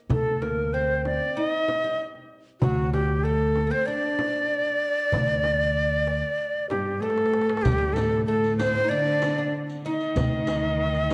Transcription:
0.10 1.18 D2 medium
0.10 0.42 A3 medium
0.10 0.43 A4 medium
0.10 darbuka dum medium
0.10 frame drum loud
0.42 0.74 A#3 medium
0.42 0.75 A#4 medium
0.42 darbuka tek medium
0.42 frame drum medium
0.73 1.36 C4 medium
0.73 1.05 C5 medium
0.90 darbuka ka soft
1.05 1.37 D5 medium
1.05 darbuka tek medium
1.05 frame drum medium
1.22 darbuka ka soft
1.36 1.85 D#4 medium
1.36 1.99 D#5 medium
1.68 darbuka tek medium
1.68 frame drum medium
1.84 1.98 G3 medium
1.99 darbuka ka soft
2.15 darbuka ka soft
2.61 3.70 D2 medium
2.61 2.95 F#3 medium
2.61 2.90 F#4 medium
2.61 frame drum medium
2.61 darbuka dum medium
2.93 3.24 G3 medium
2.93 3.25 G4 medium
2.93 darbuka tek medium
2.93 frame drum medium
3.24 3.67 A3 medium
3.24 3.73 A4 medium
3.56 darbuka tek medium
3.56 frame drum medium
3.67 3.71 A#3 medium
3.71 3.87 C4 medium
3.71 3.88 C5 medium
3.71 darbuka ka soft
3.86 6.98 D4 medium
3.86 6.69 D5 loud
4.19 darbuka tek medium
4.19 frame drum medium
4.50 darbuka ka soft
4.66 darbuka ka soft
5.12 6.21 D2 medium
5.12 darbuka dum medium
5.12 frame drum medium
5.44 darbuka tek medium
5.44 frame drum medium
5.92 darbuka ka soft
6.07 darbuka tek medium
6.23 darbuka ka soft
6.55 darbuka ka soft
6.70 7.00 G2 medium
6.70 7.02 G3 medium
6.70 7.02 G4 medium
6.70 darbuka tek medium
6.70 frame drum medium
7.01 7.64 A2 medium
7.01 7.65 A3 medium
7.01 7.64 A4 medium
7.01 darbuka tek medium
7.10 darbuka ka medium
7.18 darbuka tek medium
7.26 darbuka ka medium
7.34 darbuka tek medium
7.42 darbuka ka medium
7.50 darbuka tek medium
7.57 darbuka ka medium
7.62 8.73 D2 medium
7.62 7.96 G2 medium
7.62 7.71 G3 medium
7.62 7.95 G4 medium
7.62 riq medium
7.62 frame drum medium
7.62 darbuka dum medium
7.71 7.78 A3 medium
7.78 7.95 G3 medium
7.93 8.26 A2 medium
7.93 8.25 A4 medium
7.93 riq soft
7.93 darbuka tek medium
7.93 frame drum medium
7.98 8.27 A3 medium
8.26 8.86 A2 medium
8.26 8.60 A3 medium
8.26 8.56 A4 medium
8.44 riq soft
8.57 8.84 C4 medium
8.57 8.90 C5 loud
8.57 riq soft
8.57 darbuka tek medium
8.57 frame drum medium
8.76 darbuka ka soft
8.84 8.90 D#4 medium
8.89 9.54 D3 medium
8.89 9.37 D4 medium
8.89 9.53 D5 loud
9.06 riq soft
9.22 riq soft
9.22 darbuka tek medium
9.22 frame drum medium
9.38 9.53 D4 medium
9.70 riq soft
9.84 11.13 D#3 medium
9.84 11.13 D#4 medium
9.84 11.13 D#5 medium
9.84 riq soft
10.01 riq soft
10.16 11.13 D2 medium
10.16 riq medium
10.16 darbuka dum loud
10.16 frame drum medium
10.47 riq soft
10.47 darbuka tek medium
10.47 frame drum medium
10.95 riq soft

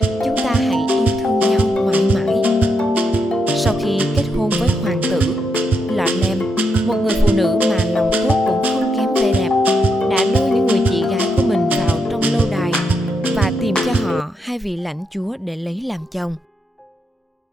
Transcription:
0.00 0.21 A3 medium
0.00 0.20 A4 medium
0.00 0.20 E5 medium
0.00 shekere medium
0.20 0.55 C5 medium
0.20 0.55 F5 medium
0.37 0.72 C4 medium
0.37 0.73 G5 medium
0.37 shekere soft
0.54 0.90 C4 medium
0.54 shekere medium
0.73 1.25 A#5 medium
0.89 1.24 G4 medium
0.89 1.42 F5 medium
0.89 shekere soft
1.06 1.42 G4 medium
1.06 shekere medium
1.25 1.75 C5 medium
1.25 1.59 G5 medium
1.41 1.76 G3 medium
1.41 1.92 G4 medium
1.41 1.60 E5 medium
1.41 shekere soft
1.59 2.11 G4 medium
1.59 shekere medium
1.76 2.28 C5 medium
1.76 2.28 D5 medium
1.93 2.28 G3 medium
1.93 2.28 G4 medium
1.93 shekere soft
2.10 shekere medium
2.28 2.63 A#4 medium
2.28 2.62 E5 medium
2.44 2.80 A#3 medium
2.44 2.80 F5 medium
2.44 shekere soft
2.62 2.97 A#3 medium
2.62 shekere medium
2.79 3.32 D5 medium
2.79 3.31 A5 medium
2.96 3.32 F4 medium
2.96 3.49 E5 medium
2.96 shekere soft
3.13 3.49 F4 medium
3.13 shekere medium
3.31 3.83 A#4 medium
3.31 3.66 F5 medium
3.48 3.83 D3 medium
3.48 3.99 D4 medium
3.48 3.66 D5 medium
3.48 shekere soft
3.66 4.18 D4 medium
3.66 shekere medium
3.83 4.35 G4 medium
3.83 4.35 A4 medium
3.99 4.35 D3 medium
3.99 4.35 D4 medium
3.99 shekere soft
4.17 shekere medium
4.34 4.69 F4 medium
4.52 4.87 F3 medium
4.52 4.85 C5 medium
4.52 shekere medium
4.68 5.04 F3 medium
4.68 shekere medium
4.86 5.38 F4 medium
4.86 5.38 C5 medium
5.03 5.38 C4 medium
5.03 5.55 A#4 medium
5.03 shekere soft
5.20 5.55 C4 medium
5.20 shekere medium
5.38 5.88 C5 medium
5.55 6.04 F4 medium
5.55 5.88 A4 medium
5.55 5.90 A4 medium
5.55 shekere medium
5.72 shekere medium
5.89 6.39 A4 medium
5.89 6.41 C5 medium
6.06 6.41 F3 medium
6.06 6.39 F4 medium
6.06 shekere medium
6.23 shekere medium
6.40 6.75 F4 medium
6.40 6.75 A4 medium
6.57 6.92 A3 medium
6.57 6.93 F4 medium
6.57 shekere medium
6.74 7.09 A3 medium
6.74 shekere medium
6.92 7.44 A4 medium
6.92 7.44 E5 medium
7.09 7.44 E4 medium
7.09 7.62 D5 medium
7.09 shekere soft
7.27 7.62 E4 medium
7.27 shekere medium
7.44 7.94 E5 medium
7.60 8.11 A4 medium
7.60 7.95 C5 medium
7.60 shekere medium
7.78 shekere medium
7.95 8.46 C5 medium
7.95 8.47 E5 medium
8.12 8.48 A3 medium
8.12 8.45 A4 medium
8.12 shekere medium
8.29 8.81 G5 medium
8.29 shekere medium
8.46 8.81 A4 medium
8.46 8.82 C5 medium
8.63 8.98 C4 medium
8.63 8.98 A4 medium
8.63 shekere medium
8.81 9.16 C4 medium
8.98 9.50 C5 medium
8.98 9.50 G5 medium
9.16 9.50 G4 medium
9.16 9.67 F5 medium
9.16 shekere soft
9.33 9.67 G4 medium
9.33 shekere medium
9.51 9.84 G5 medium
9.66 10.01 G3 medium
9.66 10.17 G4 medium
9.66 9.84 E5 medium
9.66 shekere medium
9.84 shekere medium
10.01 10.51 A#4 medium
10.01 10.52 D5 medium
10.17 10.52 G3 medium
10.17 10.50 G4 medium
10.17 shekere medium
10.35 10.86 F5 medium
10.35 shekere medium
10.51 10.86 G4 medium
10.51 10.86 A#4 medium
10.69 11.03 A#3 medium
10.69 11.04 G4 medium
10.69 shekere medium
10.85 11.21 A#3 medium
10.85 shekere medium
11.02 11.54 A#4 medium
11.02 11.55 F5 medium
11.20 11.54 F4 medium
11.20 11.72 E5 medium
11.20 shekere medium
11.38 11.72 F4 medium
11.38 shekere medium
11.55 11.89 F5 medium
11.71 12.06 D3 medium
11.71 12.21 D4 medium
11.71 11.89 D5 medium
11.71 shekere medium
11.88 shekere medium
12.05 12.57 A4 medium
12.22 12.57 D3 medium
12.22 12.55 D4 medium
12.22 shekere medium
12.39 12.91 C5 medium
12.39 shekere medium
12.56 12.91 D4 medium
12.56 12.91 F4 medium
12.73 13.07 F3 medium
12.73 13.08 D4 medium
12.73 clap medium
12.73 shekere medium
12.90 13.25 F3 medium
12.90 shekere medium
13.08 13.59 C5 medium
13.24 13.59 C4 medium
13.24 13.76 A#4 medium
13.24 shekere medium
13.42 13.76 C4 medium
13.42 shekere medium
13.59 14.09 C5 medium
13.76 14.20 F4 medium
13.76 14.10 A4 medium
13.76 14.09 A4 medium
13.76 clap medium
13.76 shekere medium
13.94 clap soft
13.94 shekere medium
14.10 14.20 A4 medium
14.10 14.20 C5 medium

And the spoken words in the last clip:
chúng ta hãy yêu thương nhau mãi mãi. Sau khi kết hôn với hoàng tử, Lọ lem một người phụ nữ mà lòng tốt cũng không kém vẻ đẹp đã đưa những người chị gái của mình vào trong lâu đài và tìm cho họ hai vị lãnh chúa để lấy làm chồng